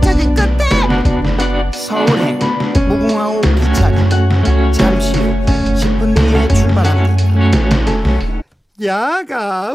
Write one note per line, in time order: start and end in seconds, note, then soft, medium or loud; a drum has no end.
0.00 0.68 B1 medium
0.00 0.84 B3 medium
0.00 2.71 B3 medium
0.00 0.85 D4 medium
0.00 0.35 D4 medium
0.00 0.86 F#4 medium
0.00 0.87 D5 medium
0.00 2.71 D5 medium
0.00 kick loud
0.00 open hi-hat medium
0.21 closed hi-hat soft
0.37 snare soft
0.37 closed hi-hat medium
0.71 1.02 F#1 medium
0.71 1.02 B4 medium
0.71 snare loud
0.71 closed hi-hat medium
0.89 1.18 B3 medium
0.89 1.19 D4 medium
0.89 1.20 F#4 medium
0.89 1.20 D5 medium
0.89 snare soft
1.05 1.70 F#1 medium
1.05 1.26 D4 medium
1.05 kick medium
1.05 closed hi-hat medium
1.25 snare soft
1.39 1.59 B3 medium
1.39 1.59 D4 medium
1.39 1.60 F#4 medium
1.39 1.60 D5 medium
1.39 1.71 F#5 medium
1.39 closed hi-hat medium
1.73 closed hi-hat medium
1.90 2.73 B3 medium
1.90 2.74 D4 medium
1.95 2.75 F#4 medium
1.95 2.76 D5 medium
2.07 snare loud
2.07 closed hi-hat medium
2.41 2.74 B4 medium
2.41 snare medium
2.41 closed hi-hat medium
2.60 snare medium
2.74 2.92 F#1 medium
2.74 8.17 A3 medium
2.74 3.08 C#4 medium
2.74 5.45 F#4 medium
2.74 8.16 C#5 medium
2.74 kick loud
2.74 closed hi-hat medium
3.09 4.09 C#5 medium
3.09 closed hi-hat medium
3.43 3.75 C#2 medium
3.43 snare loud
3.43 closed hi-hat medium
3.60 4.41 A3 medium
3.60 4.42 C#4 medium
3.60 snare soft
3.65 4.43 F#4 medium
3.65 4.44 C#5 medium
3.77 4.43 F#2 medium
3.77 kick medium
3.77 closed hi-hat medium
3.96 snare soft
4.11 4.44 F#5 medium
4.11 closed hi-hat medium
4.31 snare medium
4.43 4.77 C#2 medium
4.43 6.29 A3 medium
4.43 6.30 C#4 medium
4.43 6.31 F#4 medium
4.43 closed hi-hat medium
4.49 6.32 C#5 medium
4.79 6.14 F#1 medium
4.79 5.11 C#4 loud
4.79 snare loud
4.79 closed hi-hat medium
5.14 5.46 C#5 medium
5.14 snare medium
5.14 closed hi-hat medium
5.46 5.80 C#4 medium
5.46 8.17 G#5 medium
5.46 kick loud
5.46 open hi-hat medium
5.66 closed hi-hat soft
5.82 snare medium
5.82 closed hi-hat medium
6.16 6.46 C#2 medium
6.16 6.47 A4 medium
6.16 snare loud
6.16 closed hi-hat medium
6.33 6.63 A3 medium
6.33 6.64 C#4 medium
6.33 6.64 F#4 medium
6.33 6.65 C#5 medium
6.33 snare soft
6.49 7.54 F#2 medium
6.49 6.71 C#4 medium
6.49 kick medium
6.49 closed hi-hat medium
6.69 snare soft
6.83 7.04 A3 medium
6.83 7.04 C#4 medium
6.83 7.05 F#4 medium
6.83 7.05 C#5 loud
6.83 7.17 F#5 medium
6.83 closed hi-hat medium
7.18 closed hi-hat medium
7.35 8.18 A3 medium
7.35 8.19 C#4 medium
7.35 8.20 F#4 medium
7.41 8.21 C#5 medium
7.53 7.89 A1 loud
7.53 snare loud
7.53 closed hi-hat medium
7.71 snare loud
7.71 closed hi-hat medium
7.87 8.03 E1 medium
7.87 8.19 A4 medium
7.87 snare medium
7.87 closed hi-hat medium
8.05 8.19 B1 medium
8.05 snare medium
8.19 8.42 D#1 medium
8.19 8.42 A#3 medium
8.19 8.42 D#4 medium
8.19 8.42 F#4 medium
8.19 8.42 D#5 medium
8.19 closed hi-hat medium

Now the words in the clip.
찾은 끝에 서울행 무궁화호 기차가 잠시 후 10분 뒤에 출발합니다. 야가